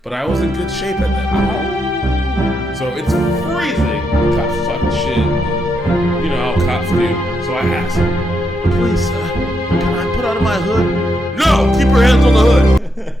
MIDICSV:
0, 0, Header, 1, 9, 480
1, 0, Start_track
1, 0, Tempo, 697674
1, 200, Time_signature, 4, 2, 24, 8
1, 8789, End_track
2, 0, Start_track
2, 0, Title_t, "Violin section"
2, 0, Program_c, 0, 48
2, 7881, Note_on_c, 0, 79, 34
2, 8333, Note_off_c, 0, 79, 0
2, 8362, Note_on_c, 0, 86, 43
2, 8714, Note_off_c, 0, 86, 0
2, 8717, Note_on_c, 0, 84, 37
2, 8789, Note_off_c, 0, 84, 0
2, 8789, End_track
3, 0, Start_track
3, 0, Title_t, "Violin section"
3, 0, Program_c, 1, 48
3, 198, Note_on_c, 1, 79, 28
3, 202, Note_on_c, 1, 67, 27
3, 2092, Note_off_c, 1, 79, 0
3, 2094, Note_off_c, 1, 67, 0
3, 2115, Note_on_c, 1, 74, 30
3, 2118, Note_on_c, 1, 70, 30
3, 4010, Note_off_c, 1, 74, 0
3, 4012, Note_off_c, 1, 70, 0
3, 4039, Note_on_c, 1, 72, 36
3, 4044, Note_on_c, 1, 68, 36
3, 5935, Note_off_c, 1, 68, 0
3, 5951, Note_off_c, 1, 72, 0
3, 5955, Note_on_c, 1, 68, 41
3, 5959, Note_on_c, 1, 72, 41
3, 7713, Note_off_c, 1, 68, 0
3, 7715, Note_off_c, 1, 72, 0
3, 7877, Note_on_c, 1, 67, 29
3, 7879, Note_on_c, 1, 72, 33
3, 8789, Note_off_c, 1, 67, 0
3, 8789, Note_off_c, 1, 72, 0
3, 8789, End_track
4, 0, Start_track
4, 0, Title_t, "French horn section"
4, 0, Program_c, 2, 60
4, 7872, Note_on_c, 2, 55, 47
4, 8329, Note_off_c, 2, 55, 0
4, 8352, Note_on_c, 2, 62, 49
4, 8716, Note_off_c, 2, 62, 0
4, 8723, Note_on_c, 2, 60, 49
4, 8789, Note_off_c, 2, 60, 0
4, 8789, End_track
5, 0, Start_track
5, 0, Title_t, "Viola section"
5, 0, Program_c, 3, 48
5, 194, Note_on_c, 3, 64, 34
5, 197, Note_on_c, 3, 55, 37
5, 420, Note_off_c, 3, 64, 0
5, 422, Note_off_c, 3, 55, 0
5, 678, Note_on_c, 3, 55, 22
5, 733, Note_off_c, 3, 55, 0
5, 920, Note_on_c, 3, 64, 31
5, 921, Note_on_c, 3, 55, 36
5, 1143, Note_off_c, 3, 64, 0
5, 1144, Note_off_c, 3, 55, 0
5, 1402, Note_on_c, 3, 55, 26
5, 1457, Note_off_c, 3, 55, 0
5, 1635, Note_on_c, 3, 64, 28
5, 1639, Note_on_c, 3, 55, 30
5, 1861, Note_off_c, 3, 64, 0
5, 1863, Note_off_c, 3, 55, 0
5, 2122, Note_on_c, 3, 65, 37
5, 2124, Note_on_c, 3, 53, 36
5, 2344, Note_off_c, 3, 65, 0
5, 2346, Note_off_c, 3, 53, 0
5, 2595, Note_on_c, 3, 53, 28
5, 2597, Note_on_c, 3, 58, 29
5, 2650, Note_off_c, 3, 53, 0
5, 2652, Note_off_c, 3, 58, 0
5, 2841, Note_on_c, 3, 65, 40
5, 2845, Note_on_c, 3, 53, 41
5, 3064, Note_off_c, 3, 65, 0
5, 3066, Note_off_c, 3, 53, 0
5, 3314, Note_on_c, 3, 53, 33
5, 3319, Note_on_c, 3, 58, 30
5, 3369, Note_off_c, 3, 53, 0
5, 3374, Note_off_c, 3, 58, 0
5, 3557, Note_on_c, 3, 53, 34
5, 3557, Note_on_c, 3, 65, 36
5, 3782, Note_off_c, 3, 53, 0
5, 3782, Note_off_c, 3, 65, 0
5, 4036, Note_on_c, 3, 65, 42
5, 4038, Note_on_c, 3, 53, 48
5, 4261, Note_off_c, 3, 65, 0
5, 4262, Note_off_c, 3, 53, 0
5, 4515, Note_on_c, 3, 53, 29
5, 4518, Note_on_c, 3, 56, 27
5, 4571, Note_off_c, 3, 53, 0
5, 4573, Note_off_c, 3, 56, 0
5, 4757, Note_on_c, 3, 53, 44
5, 4757, Note_on_c, 3, 65, 44
5, 4982, Note_off_c, 3, 53, 0
5, 4982, Note_off_c, 3, 65, 0
5, 5237, Note_on_c, 3, 53, 34
5, 5238, Note_on_c, 3, 56, 35
5, 5292, Note_off_c, 3, 53, 0
5, 5293, Note_off_c, 3, 56, 0
5, 5466, Note_on_c, 3, 53, 45
5, 5467, Note_on_c, 3, 65, 40
5, 5696, Note_off_c, 3, 53, 0
5, 5696, Note_off_c, 3, 65, 0
5, 5947, Note_on_c, 3, 53, 49
5, 5949, Note_on_c, 3, 65, 46
5, 6176, Note_off_c, 3, 53, 0
5, 6178, Note_off_c, 3, 65, 0
5, 6431, Note_on_c, 3, 53, 28
5, 6431, Note_on_c, 3, 56, 31
5, 6486, Note_off_c, 3, 53, 0
5, 6486, Note_off_c, 3, 56, 0
5, 6679, Note_on_c, 3, 53, 47
5, 6680, Note_on_c, 3, 65, 38
5, 6903, Note_off_c, 3, 53, 0
5, 6903, Note_off_c, 3, 65, 0
5, 7156, Note_on_c, 3, 56, 32
5, 7158, Note_on_c, 3, 53, 26
5, 7211, Note_off_c, 3, 56, 0
5, 7213, Note_off_c, 3, 53, 0
5, 7393, Note_on_c, 3, 53, 35
5, 7394, Note_on_c, 3, 65, 40
5, 7620, Note_off_c, 3, 53, 0
5, 7620, Note_off_c, 3, 65, 0
5, 7876, Note_on_c, 3, 67, 37
5, 7877, Note_on_c, 3, 64, 37
5, 8789, Note_off_c, 3, 64, 0
5, 8789, Note_off_c, 3, 67, 0
5, 8789, End_track
6, 0, Start_track
6, 0, Title_t, "Trombone section"
6, 0, Program_c, 4, 61
6, 7864, Note_on_c, 4, 52, 40
6, 7869, Note_on_c, 4, 55, 38
6, 8789, Note_off_c, 4, 52, 0
6, 8789, Note_off_c, 4, 55, 0
6, 8789, End_track
7, 0, Start_track
7, 0, Title_t, "Cello section"
7, 0, Program_c, 5, 48
7, 193, Note_on_c, 5, 36, 30
7, 248, Note_off_c, 5, 36, 0
7, 672, Note_on_c, 5, 36, 22
7, 727, Note_off_c, 5, 36, 0
7, 916, Note_on_c, 5, 36, 34
7, 971, Note_off_c, 5, 36, 0
7, 1395, Note_on_c, 5, 36, 23
7, 1450, Note_off_c, 5, 36, 0
7, 1634, Note_on_c, 5, 36, 37
7, 1689, Note_off_c, 5, 36, 0
7, 2119, Note_on_c, 5, 38, 37
7, 2174, Note_off_c, 5, 38, 0
7, 2604, Note_on_c, 5, 38, 28
7, 2659, Note_off_c, 5, 38, 0
7, 2842, Note_on_c, 5, 38, 39
7, 2897, Note_off_c, 5, 38, 0
7, 3321, Note_on_c, 5, 38, 31
7, 3376, Note_off_c, 5, 38, 0
7, 3554, Note_on_c, 5, 38, 47
7, 3609, Note_off_c, 5, 38, 0
7, 4033, Note_on_c, 5, 41, 43
7, 4088, Note_off_c, 5, 41, 0
7, 4514, Note_on_c, 5, 41, 33
7, 4569, Note_off_c, 5, 41, 0
7, 4753, Note_on_c, 5, 41, 45
7, 4808, Note_off_c, 5, 41, 0
7, 5236, Note_on_c, 5, 41, 31
7, 5291, Note_off_c, 5, 41, 0
7, 5475, Note_on_c, 5, 41, 46
7, 5530, Note_off_c, 5, 41, 0
7, 5954, Note_on_c, 5, 41, 48
7, 6009, Note_off_c, 5, 41, 0
7, 6432, Note_on_c, 5, 41, 32
7, 6487, Note_off_c, 5, 41, 0
7, 6673, Note_on_c, 5, 41, 42
7, 6728, Note_off_c, 5, 41, 0
7, 7155, Note_on_c, 5, 41, 26
7, 7210, Note_off_c, 5, 41, 0
7, 7398, Note_on_c, 5, 41, 36
7, 7453, Note_off_c, 5, 41, 0
7, 7874, Note_on_c, 5, 36, 36
7, 8789, Note_off_c, 5, 36, 0
7, 8789, End_track
8, 0, Start_track
8, 0, Title_t, "Double bass section"
8, 0, Program_c, 6, 48
8, 197, Note_on_c, 6, 36, 30
8, 252, Note_off_c, 6, 36, 0
8, 683, Note_on_c, 6, 36, 25
8, 738, Note_off_c, 6, 36, 0
8, 922, Note_on_c, 6, 36, 32
8, 977, Note_off_c, 6, 36, 0
8, 1406, Note_on_c, 6, 36, 27
8, 1461, Note_off_c, 6, 36, 0
8, 1643, Note_on_c, 6, 36, 37
8, 1698, Note_off_c, 6, 36, 0
8, 2127, Note_on_c, 6, 38, 36
8, 2182, Note_off_c, 6, 38, 0
8, 2601, Note_on_c, 6, 38, 29
8, 2656, Note_off_c, 6, 38, 0
8, 2847, Note_on_c, 6, 38, 37
8, 2902, Note_off_c, 6, 38, 0
8, 3321, Note_on_c, 6, 38, 29
8, 3376, Note_off_c, 6, 38, 0
8, 3562, Note_on_c, 6, 38, 40
8, 3617, Note_off_c, 6, 38, 0
8, 4045, Note_on_c, 6, 29, 43
8, 4100, Note_off_c, 6, 29, 0
8, 4525, Note_on_c, 6, 29, 35
8, 4581, Note_off_c, 6, 29, 0
8, 4762, Note_on_c, 6, 29, 44
8, 4818, Note_off_c, 6, 29, 0
8, 5242, Note_on_c, 6, 29, 33
8, 5297, Note_off_c, 6, 29, 0
8, 5487, Note_on_c, 6, 29, 45
8, 5542, Note_off_c, 6, 29, 0
8, 5966, Note_on_c, 6, 29, 45
8, 6021, Note_off_c, 6, 29, 0
8, 6446, Note_on_c, 6, 29, 33
8, 6501, Note_off_c, 6, 29, 0
8, 6684, Note_on_c, 6, 29, 41
8, 6739, Note_off_c, 6, 29, 0
8, 7160, Note_on_c, 6, 29, 26
8, 7215, Note_off_c, 6, 29, 0
8, 7396, Note_on_c, 6, 29, 34
8, 7451, Note_off_c, 6, 29, 0
8, 7881, Note_on_c, 6, 36, 34
8, 8789, Note_off_c, 6, 36, 0
8, 8789, End_track
9, 0, Start_track
9, 0, Title_t, "Taiko and cinematic ensemble drums"
9, 7876, Note_on_c, 9, 41, 36
9, 7945, Note_off_c, 9, 41, 0
9, 8599, Note_on_c, 9, 41, 25
9, 8668, Note_off_c, 9, 41, 0
9, 8789, End_track
0, 0, End_of_file